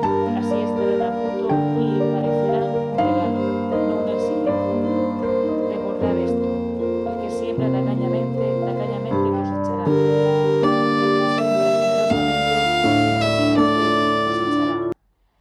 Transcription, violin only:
0, 0, Header, 1, 2, 480
1, 0, Start_track
1, 0, Tempo, 743494
1, 18, Time_signature, 4, 2, 24, 8
1, 3378, Tempo, 784314
1, 5298, Tempo, 758534
1, 6258, Tempo, 734394
1, 9550, End_track
2, 0, Start_track
2, 0, Title_t, "Violin"
2, 0, Program_c, 0, 40
2, 27, Note_on_c, 0, 70, 61
2, 255, Note_off_c, 0, 70, 0
2, 259, Note_on_c, 0, 70, 52
2, 485, Note_off_c, 0, 70, 0
2, 489, Note_on_c, 0, 70, 59
2, 725, Note_off_c, 0, 70, 0
2, 731, Note_on_c, 0, 70, 54
2, 965, Note_off_c, 0, 70, 0
2, 971, Note_on_c, 0, 70, 57
2, 1205, Note_off_c, 0, 70, 0
2, 1208, Note_on_c, 0, 70, 55
2, 1439, Note_off_c, 0, 70, 0
2, 1443, Note_on_c, 0, 70, 53
2, 1681, Note_off_c, 0, 70, 0
2, 1690, Note_on_c, 0, 70, 51
2, 1916, Note_off_c, 0, 70, 0
2, 1920, Note_on_c, 0, 72, 56
2, 2158, Note_off_c, 0, 72, 0
2, 2165, Note_on_c, 0, 72, 50
2, 2400, Note_off_c, 0, 72, 0
2, 2404, Note_on_c, 0, 72, 48
2, 2642, Note_off_c, 0, 72, 0
2, 2648, Note_on_c, 0, 72, 43
2, 2885, Note_off_c, 0, 72, 0
2, 2890, Note_on_c, 0, 72, 43
2, 3123, Note_off_c, 0, 72, 0
2, 3127, Note_on_c, 0, 72, 44
2, 3365, Note_off_c, 0, 72, 0
2, 3368, Note_on_c, 0, 72, 43
2, 3604, Note_off_c, 0, 72, 0
2, 3611, Note_on_c, 0, 72, 37
2, 3845, Note_off_c, 0, 72, 0
2, 3849, Note_on_c, 0, 72, 42
2, 4089, Note_off_c, 0, 72, 0
2, 4094, Note_on_c, 0, 72, 37
2, 4330, Note_off_c, 0, 72, 0
2, 4334, Note_on_c, 0, 72, 38
2, 4565, Note_off_c, 0, 72, 0
2, 4569, Note_on_c, 0, 72, 36
2, 4810, Note_off_c, 0, 72, 0
2, 4816, Note_on_c, 0, 72, 38
2, 5053, Note_off_c, 0, 72, 0
2, 5059, Note_on_c, 0, 72, 38
2, 5291, Note_off_c, 0, 72, 0
2, 5295, Note_on_c, 0, 72, 41
2, 5536, Note_off_c, 0, 72, 0
2, 5540, Note_on_c, 0, 72, 36
2, 5776, Note_off_c, 0, 72, 0
2, 6255, Note_on_c, 0, 70, 95
2, 6747, Note_on_c, 0, 74, 91
2, 6757, Note_off_c, 0, 70, 0
2, 7232, Note_on_c, 0, 76, 102
2, 7242, Note_off_c, 0, 74, 0
2, 7707, Note_on_c, 0, 77, 114
2, 7716, Note_off_c, 0, 76, 0
2, 8432, Note_on_c, 0, 76, 95
2, 8441, Note_off_c, 0, 77, 0
2, 8667, Note_off_c, 0, 76, 0
2, 8676, Note_on_c, 0, 74, 100
2, 9370, Note_off_c, 0, 74, 0
2, 9550, End_track
0, 0, End_of_file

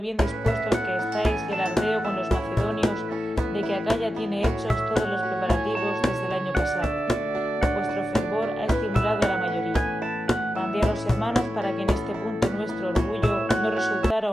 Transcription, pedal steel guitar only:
0, 0, Header, 1, 2, 480
1, 0, Start_track
1, 0, Key_signature, 3, "major"
1, 0, Tempo, 532387
1, 166, Time_signature, 4, 2, 24, 8
1, 12717, End_track
2, 0, Start_track
2, 0, Title_t, "Pedal steel guitar"
2, 0, Program_c, 0, 26
2, 433, Note_on_c, 0, 76, 75
2, 665, Note_off_c, 0, 76, 0
2, 671, Note_on_c, 0, 78, 88
2, 1104, Note_off_c, 0, 78, 0
2, 1140, Note_on_c, 0, 80, 100
2, 1373, Note_off_c, 0, 80, 0
2, 1376, Note_on_c, 0, 81, 101
2, 1606, Note_off_c, 0, 81, 0
2, 1610, Note_on_c, 0, 78, 98
2, 1845, Note_on_c, 0, 76, 73
2, 1852, Note_off_c, 0, 78, 0
2, 3244, Note_off_c, 0, 76, 0
2, 4239, Note_on_c, 0, 76, 78
2, 4470, Note_on_c, 0, 78, 95
2, 4484, Note_off_c, 0, 76, 0
2, 4950, Note_off_c, 0, 78, 0
2, 4954, Note_on_c, 0, 80, 103
2, 5182, Note_off_c, 0, 80, 0
2, 5186, Note_on_c, 0, 81, 110
2, 5900, Note_off_c, 0, 81, 0
2, 5903, Note_on_c, 0, 78, 99
2, 6149, Note_on_c, 0, 76, 83
2, 6157, Note_off_c, 0, 78, 0
2, 6862, Note_off_c, 0, 76, 0
2, 6865, Note_on_c, 0, 78, 71
2, 7555, Note_off_c, 0, 78, 0
2, 8073, Note_on_c, 0, 76, 78
2, 8298, Note_off_c, 0, 76, 0
2, 8312, Note_on_c, 0, 78, 87
2, 8799, Note_off_c, 0, 78, 0
2, 8802, Note_on_c, 0, 80, 102
2, 9033, Note_off_c, 0, 80, 0
2, 9036, Note_on_c, 0, 81, 99
2, 9266, Note_off_c, 0, 81, 0
2, 9269, Note_on_c, 0, 78, 97
2, 9497, Note_off_c, 0, 78, 0
2, 9524, Note_on_c, 0, 76, 77
2, 10929, Note_off_c, 0, 76, 0
2, 11933, Note_on_c, 0, 76, 75
2, 12161, Note_off_c, 0, 76, 0
2, 12165, Note_on_c, 0, 78, 90
2, 12412, Note_off_c, 0, 78, 0
2, 12422, Note_on_c, 0, 78, 95
2, 12640, Note_off_c, 0, 78, 0
2, 12652, Note_on_c, 0, 76, 80
2, 12717, Note_off_c, 0, 76, 0
2, 12717, End_track
0, 0, End_of_file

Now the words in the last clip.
bien dispuestos que estáis y alardeo con los macedonios de que acá ya tiene hechos todos los preparativos desde el año pasado. Vuestro fervor ha estimulado a la mayoría. Mandé a los hermanos para que en este punto nuestro orgullo no resultara